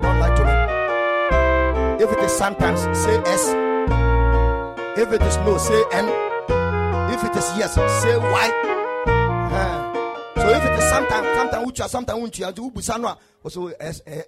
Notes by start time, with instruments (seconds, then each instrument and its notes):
0.02 upright bass A#1, trumpet D4 A#4, cavaquinho G#4 A#4 D5 F5
0.23 trumpet F4 D5
0.45 cavaquinho G#4 A#4 D5 F5, trumpet G#4 F5
0.67 trumpet F#4 D#5, cavaquinho A#4 D5 F5
0.88 trumpet F4 D5, cavaquinho G#4 A#4 D5 F5
1.29 upright bass C2, trumpet E4 C5, cavaquinho E4 G4 C5 E5
1.73 trumpet C4 A4, cavaquinho E4 G4 C5 E5
2.05 trumpet E4 C5
2.17 cavaquinho E4 G4 C5 E5
2.37 cavaquinho G4 C5 E5
2.59 upright bass F2, trumpet C4 A4, cavaquinho F4 A4 C5 D#5
2.73 trumpet D#4 C5
2.80 trumpet D#4 A#4
3.02 cavaquinho F4 A4 C5 D#5
3.22 trumpet D#4 C5
3.43 trumpet C4 A4, cavaquinho F4 A4 C5 D#5
3.87 upright bass A#1, trumpet C#4 A#4, cavaquinho F4 A#4 C#5
3.91 cavaquinho F5
4.32 cavaquinho F4 A#4 C#5 F5
4.77 cavaquinho F4 A#4 C#5 F5
5.20 upright bass D#2, cavaquinho F#4 A#4 C#5 D#5, trumpet D#5
5.45 trumpet C#5
5.64 cavaquinho F#4 A#4 C#5 D#5, trumpet C#5
5.87 trumpet A#4
6.06 cavaquinho F#4 A#4 C#5 D#5, trumpet G#4
6.30 trumpet A#4
6.48 upright bass F2, cavaquinho F4 G#4 B4 F5, trumpet B4
6.71 trumpet G#4
6.92 cavaquinho F4 G#4 B4 F5, trumpet F4
7.36 cavaquinho F4 G#4 B4 F5
7.76 upright bass G#2, cavaquinho D#4 G#4 B4 D#5, trumpet C#5
8.01 trumpet B4
8.21 cavaquinho D#4 G#4 B4 D#5, trumpet B4
8.44 trumpet A#4
8.63 cavaquinho D#4 G#4 B4 D#5, trumpet G#4
8.68 trumpet F#4
8.75 trumpet G#4
8.85 trumpet B4
9.06 upright bass A#1, cavaquinho D4 A#4 D5 F5, trumpet A#4
9.28 trumpet F4
9.49 cavaquinho D4 A#4 D5 F5, trumpet F4
9.71 cavaquinho A#4 D5 F5
9.93 cavaquinho D4 A#4 D5 F5
10.15 cavaquinho A#4 D5 F5
10.36 upright bass D#2, cavaquinho D#4 A#4 D#5 F#5, violin section D#4 F#4 A#4, trumpet F5
10.58 trumpet D#5
10.78 cavaquinho D#4 A#4 D#5 F#5, trumpet D#5
11.00 trumpet B4
11.22 cavaquinho D#4 A#4 D#5 F#5, trumpet A#4
11.44 cavaquinho A#4 D#5 F#5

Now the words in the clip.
Don't lie to me. If it is sometimes, say S. If it is no, say N. If it is yes, say Y. Uh-huh. So if it is sometimes, sometimes ucha, sometimes uncha, do busano, oh, also S, S,